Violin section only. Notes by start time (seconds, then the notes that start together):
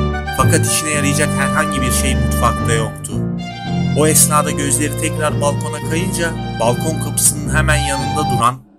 0.13 F#5
0.26 G5
0.67 D5
3.38 F5
3.52 G5
3.67 F5
4.07 D5
4.21 C5
4.61 A#4
4.75 C5
5.16 A#4
5.29 A#4
6.38 G5
7.72 G5
7.86 A5
8.00 G5